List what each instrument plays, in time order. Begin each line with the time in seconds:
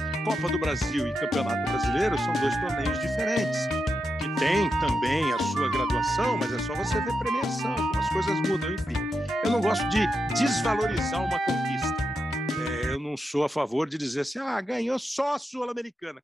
Already playing: fingered electric bass D#2, bansuri D#5
0.00 clean electric guitar D#4
0.13 fingered electric bass D#3, clean electric guitar D#4 G4, closed hi-hat
0.30 clean electric guitar D#4, snare, closed hi-hat
0.38 fingered electric bass D#3
0.46 fingered electric bass D#2, clean electric guitar D#4, closed hi-hat
0.64 fingered electric bass D#2, clean electric guitar D#4, kick, closed hi-hat
0.72 fingered electric bass B1
0.81 fingered electric bass A#1, clean electric guitar D4, kick, closed hi-hat
0.97 fingered electric bass G1, bansuri D5, closed hi-hat
1.15 clean electric guitar F4, bansuri D#5, closed hi-hat
1.32 fingered electric bass G2, clean electric guitar A#3, bansuri F5 G5, snare, closed hi-hat
1.49 clean electric guitar F4, closed hi-hat
1.66 fingered electric bass A#1, clean electric guitar D4 D5, bansuri G5, snare, closed hi-hat
1.83 fingered electric bass A#1, clean electric guitar A#3, kick, closed hi-hat
2.00 fingered electric bass A#1, clean electric guitar D4, closed hi-hat
2.16 fingered electric bass A#2, clean electric guitar D4 G#4, bansuri A5, closed hi-hat
2.21 bansuri G#5
2.35 clean electric guitar D4, snare, closed hi-hat
2.43 fingered electric bass A#2
2.52 fingered electric bass A#1, clean electric guitar D4, muted clean electric guitar stroke, closed hi-hat
2.68 fingered electric bass A#1, clean electric guitar D4, bansuri F5, closed hi-hat
2.77 fingered electric bass A#1
2.83 fingered electric bass D#2, clean electric guitar C4 D#4, bansuri D#5, kick, closed hi-hat
3.03 fingered electric bass C2, closed hi-hat
3.19 clean electric guitar G4, closed hi-hat
3.36 fingered electric bass C3, clean electric guitar A#3, snare, closed hi-hat
3.54 clean electric guitar G4, closed hi-hat
3.70 fingered electric bass D#2, clean electric guitar D#4 D#5, snare, closed hi-hat
3.87 fingered electric bass C2, clean electric guitar D#4, kick, closed hi-hat
4.03 fingered electric bass D#2, clean electric guitar D#4, closed hi-hat
4.20 fingered electric bass D#3, clean electric guitar D#4 G4, closed hi-hat
4.35 clean electric guitar D#4, bansuri A#5, snare, closed hi-hat
4.46 fingered electric bass D#3
4.54 fingered electric bass D#2, clean electric guitar D#4, closed hi-hat
4.71 fingered electric bass D#2, clean electric guitar D#4, bansuri A#5, kick, closed hi-hat
4.80 fingered electric bass C2
4.88 fingered electric bass A#1, clean electric guitar D4, muted clean electric guitar stroke, kick, closed hi-hat
5.06 fingered electric bass G1, closed hi-hat
5.21 clean electric guitar F4, bansuri C6, closed hi-hat
5.37 fingered electric bass G2, clean electric guitar A#3, bansuri A#5, snare, closed hi-hat
5.54 clean electric guitar F4, bansuri D6, closed hi-hat
5.72 fingered electric bass A#1, clean electric guitar D4 D5, bansuri C6, snare, closed hi-hat
5.88 fingered electric bass A#1, clean electric guitar D4, bansuri A#5, kick, closed hi-hat
6.06 fingered electric bass A#1, clean electric guitar D4, closed hi-hat
6.24 fingered electric bass A#2, clean electric guitar D4 G#4, closed hi-hat
6.41 clean electric guitar D4, snare, closed hi-hat
6.49 fingered electric bass A#2
6.57 fingered electric bass A#1, clean electric guitar D4, closed hi-hat
6.74 fingered electric bass A#1, clean electric guitar D4, bansuri G5, closed hi-hat
6.82 fingered electric bass A#1, bansuri A#5
6.90 fingered electric bass D#2, clean electric guitar C4 D#4, bansuri A5, kick, closed hi-hat
7.07 fingered electric bass C2, bansuri A#5, closed hi-hat
7.25 clean electric guitar G4, bansuri C6, closed hi-hat
7.42 fingered electric bass C3, clean electric guitar A#3, bansuri G5, snare, closed hi-hat
7.59 clean electric guitar G4, bansuri A5, closed hi-hat
7.76 fingered electric bass D#2, clean electric guitar D#4 D#5, bansuri A#5, snare, closed hi-hat
7.93 fingered electric bass C2, clean electric guitar D#4, bansuri A#5, kick, closed hi-hat
8.10 fingered electric bass D#2, clean electric guitar D#4, closed hi-hat
8.27 fingered electric bass D#3, clean electric guitar D#4 G4, closed hi-hat
8.44 clean electric guitar D#4, snare, closed hi-hat
8.53 fingered electric bass D#3
8.61 fingered electric bass D#2, clean electric guitar D#4, closed hi-hat
8.78 fingered electric bass D#2, muted clean electric guitar stroke, kick, closed hi-hat
8.87 fingered electric bass D#2
8.95 fingered electric bass A#1, clean electric guitar D4, kick, closed hi-hat
9.12 fingered electric bass G1, bansuri D5, closed hi-hat
9.28 clean electric guitar F4, bansuri D#5, closed hi-hat
9.45 fingered electric bass G2, clean electric guitar A#3, bansuri F5, snare, closed hi-hat
9.62 clean electric guitar F4, bansuri F5, closed hi-hat
9.79 fingered electric bass A#1, clean electric guitar D4 D5, bansuri G5, closed hi-hat
9.95 fingered electric bass A#1, clean electric guitar D4, bansuri A5, kick, closed hi-hat
10.00 bansuri G#5
10.12 fingered electric bass A#1, clean electric guitar D4, bansuri G5, closed hi-hat
10.29 fingered electric bass A#2, clean electric guitar D4 G#4, bansuri F5, closed hi-hat
10.46 clean electric guitar D4, bansuri G5, snare, closed hi-hat
10.55 fingered electric bass A#2
10.63 fingered electric bass A#1, clean electric guitar D4, bansuri G#5, closed hi-hat
10.80 fingered electric bass A#1, clean electric guitar D4, bansuri F5, closed hi-hat
10.91 fingered electric bass A#1
10.97 fingered electric bass D#2, clean electric guitar C4 D#4, bansuri G5, kick, closed hi-hat
11.14 fingered electric bass C2, closed hi-hat
11.31 clean electric guitar G4, closed hi-hat
11.48 fingered electric bass C3, clean electric guitar A#3, snare, closed hi-hat
11.65 clean electric guitar G4, closed hi-hat
11.82 fingered electric bass D#2, clean electric guitar D#4 D#5, closed hi-hat
11.98 fingered electric bass C2, clean electric guitar D#4, kick, closed hi-hat
12.16 fingered electric bass D#2, clean electric guitar D#4, closed hi-hat
12.33 fingered electric bass D#3, clean electric guitar D#4 G4, closed hi-hat
12.49 clean electric guitar D#4, snare, closed hi-hat
12.57 fingered electric bass D#3
12.66 fingered electric bass D#2, clean electric guitar D#4, closed hi-hat
12.83 fingered electric bass D#2, clean electric guitar D#4, kick, closed hi-hat
12.91 fingered electric bass C2